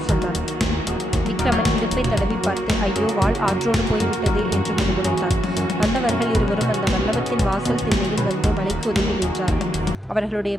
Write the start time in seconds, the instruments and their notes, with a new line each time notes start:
Already playing: string section D#3 F#4
0.09 analog synth bass D#2, tine electric piano D#3 A#3 D#4 F#4 A#4, string section F#3 A#3, kick, closed hi-hat
0.22 closed hi-hat, high tom
0.35 analog synth bass D#1, closed hi-hat
0.48 closed hi-hat
0.61 analog synth bass D#2, kick, snare, closed hi-hat
0.87 analog synth bass D#1, tine electric piano D#3 A#3 D#4 F#4 G#4, closed hi-hat
1.00 closed hi-hat
1.13 analog synth bass D#2, kick, snare, closed hi-hat
1.26 closed hi-hat, high tom
1.39 analog synth bass D#1, tine electric piano D#3 A#3 D#4 F#4 A#4, closed hi-hat
1.52 tine electric piano D#3 A#3 D#4 F#4 C#5, closed hi-hat, high tom
1.65 analog synth bass D#2, kick, snare, closed hi-hat, high tom
1.78 closed hi-hat, high tom
1.91 analog synth bass D#1, closed hi-hat
2.04 closed hi-hat, mid tom
2.17 analog synth bass F#1, string section C#3 F#3, tine electric piano A#3 C#4 F#4 A#4, kick, closed hi-hat
2.30 high tom
2.44 analog synth bass F#2, closed hi-hat
2.57 closed hi-hat
2.70 analog synth bass F#1, kick, snare, closed hi-hat
2.96 analog synth bass F#2, tine electric piano A#3 C#4 F#4 G#4, closed hi-hat
3.09 closed hi-hat
3.22 analog synth bass F#1, kick, closed hi-hat
3.35 closed hi-hat
3.48 analog synth bass F#2, closed hi-hat
3.61 closed hi-hat
3.74 analog synth bass F#1, kick, snare, closed hi-hat
3.87 closed hi-hat
4.00 analog synth bass F#2, tine electric piano A#3 C#4 F#4 A#4, closed hi-hat, high tom
4.13 closed hi-hat
4.26 analog synth bass F#1, string section E3 C#4, tine electric piano F#3 C#4 E4 F#4 A#4, kick, closed hi-hat
4.39 high tom
4.52 analog synth bass F#2, closed hi-hat
4.65 closed hi-hat
4.78 analog synth bass F#1, kick, snare, closed hi-hat
5.04 analog synth bass F#2, tine electric piano F#3 C#4 E4 F#4 G#4, closed hi-hat
5.17 closed hi-hat
5.31 analog synth bass F#1, kick, closed hi-hat
5.44 closed hi-hat, high tom
5.57 analog synth bass F#2, closed hi-hat
5.70 closed hi-hat, high tom
5.83 analog synth bass F#1, kick, snare, closed hi-hat
5.96 closed hi-hat
6.09 analog synth bass F#2, tine electric piano B2 C#4 E4 F#4 A#4, closed hi-hat, high tom
6.22 closed hi-hat
6.35 analog synth bass B1, tine electric piano B2 C#4 D#4 F#4 B4, string section D#3 B3, kick, closed hi-hat
6.48 high tom
6.61 analog synth bass B2, closed hi-hat
6.74 closed hi-hat
6.87 analog synth bass B1, kick, snare, closed hi-hat
7.13 tine electric piano B2 C#4 D#4 F#4 G#4, analog synth bass B2, closed hi-hat
7.26 closed hi-hat
7.39 analog synth bass B1, kick, closed hi-hat
7.52 closed hi-hat
7.65 analog synth bass B2, closed hi-hat
7.79 closed hi-hat
7.92 analog synth bass B1, kick, snare, closed hi-hat
8.05 closed hi-hat
8.18 analog synth bass B2, tine electric piano C#4 D#4 F#4 B4, closed hi-hat, high tom
8.31 closed hi-hat
8.44 analog synth bass D#2, tine electric piano D#3 A#3 D#4 F#4 A#4, string section F#3 A#3, kick, closed hi-hat
8.57 high tom
8.70 analog synth bass D#1, closed hi-hat
8.83 closed hi-hat
8.96 analog synth bass D#2, kick, snare, closed hi-hat
9.22 analog synth bass D#1, tine electric piano D#3 A#3 D#4 F#4 G#4, closed hi-hat
9.35 closed hi-hat
9.48 analog synth bass D#2, kick, closed hi-hat
9.61 closed hi-hat, high tom
9.74 analog synth bass D#1, closed hi-hat
9.87 closed hi-hat, high tom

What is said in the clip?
சொன்னான். விக்ரமன் இடுப்பை தடவி பார்த்து ஐயோ வாள் ஆற்றோடு போய்விட்டதே என்று முணுமுணுத்தான். வந்தவர்கள் இருவரும் அந்த மண்டபத்தின் வாசல் திண்ணையில் வந்து மலைக்கு ஒதுங்கி நின்றார்கள். அவர்களுடைய